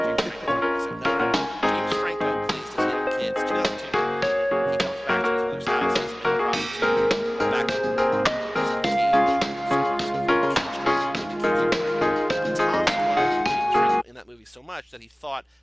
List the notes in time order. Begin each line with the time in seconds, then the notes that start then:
Already playing: C#4 F4 A#4 D#5
0.04 A#1
0.18 A#1, snare
0.47 A#2 C#4 F4 C#5
0.62 C#4 F4 A#4
0.91 A#1
1.05 C#4 F4 A#4 F5, kick
1.19 A#2 C#4 F4 A#4 F#5
1.34 C#2 G#5, snare
1.63 G#1 C4 D#4 G#4 A#5
1.92 G#4, kick
2.20 G#1 C4 D#4 G#4
2.35 G#1
2.49 G#1, snare
2.78 G#2 C4 D#4 F#4
2.92 C4 D#4 G#4
3.07 C5
3.21 G#1
3.36 C4 D#4 G#4
3.50 G#2 C4 D#4 G#4
3.65 G#1, snare
3.93 F#1 A#3 F#4 G#4, kick
4.22 C#5, kick
4.51 F#1 A#3 F#4 G#4
4.65 F#1
4.80 F#1, snare
5.09 F#2 A#3 F#4 A#4
5.24 A#3 F#4 A#4
5.52 F#1
5.67 A#3 F#4 G#4, kick
5.81 F#2 A#3 F#4 G#4
5.95 C#2, snare
6.24 F#1 A#3 F#4 A#4
6.39 A#3 F#4 G#4
6.53 G#1 C3 A#3 G#4, kick, crash
6.68 closed hi-hat
6.82 G#1 C4 G#4 A#4, closed hi-hat
6.97 G#1, closed hi-hat
7.11 G#1, kick, snare
7.25 closed hi-hat
7.40 G#2 C4 G#4 A#4, closed hi-hat
7.54 closed hi-hat
7.69 C5, kick, closed hi-hat
7.83 G#1, closed hi-hat
7.98 C4 G#4 A#4, closed hi-hat
8.12 G#2, closed hi-hat
8.26 C2 D#5, kick, snare, clap
8.41 closed hi-hat
8.55 G#1 C4 G#4 A#4, open hi-hat
8.70 closed hi-hat
8.84 C#2 C#3 G#3 F4 F5, kick, closed hi-hat
8.99 closed hi-hat
9.13 C#2 C#4 F4 G#4 F5, closed hi-hat
9.27 C#2, closed hi-hat
9.41 C#2, kick, snare
9.56 closed hi-hat
9.71 C#3 C#4 F4 G#4, open hi-hat
9.85 closed hi-hat
9.99 kick, closed hi-hat
10.14 C#2, closed hi-hat
10.28 C#4 F4 A#4, closed hi-hat
10.43 C#3, closed hi-hat
10.57 F2, kick, snare, clap
10.72 closed hi-hat
10.86 C#2 C#4 F4 G#4, open hi-hat
11.00 closed hi-hat
11.15 F1 D#3 F4, kick, closed hi-hat
11.29 closed hi-hat
11.44 F1 D#4 F4 G#4 A#4, closed hi-hat
11.58 F1, closed hi-hat
11.72 F1, kick, snare
11.87 closed hi-hat
12.01 F2 D#4 F4 G#4, closed hi-hat
12.16 closed hi-hat
12.30 C5, kick, closed hi-hat
12.45 F1, closed hi-hat
12.59 D#4 F4 G#4, closed hi-hat
12.73 F2 D#5, closed hi-hat
12.88 G#1 F5, kick, snare, clap
13.02 closed hi-hat
13.17 F1 D#4 F4 G#4 F#5, open hi-hat
13.31 closed hi-hat
13.46 F#1 A#2 F#4 G#5, kick, closed hi-hat
13.60 closed hi-hat
13.74 F#1 A#3 F#4 G#4, closed hi-hat
13.89 F#1, closed hi-hat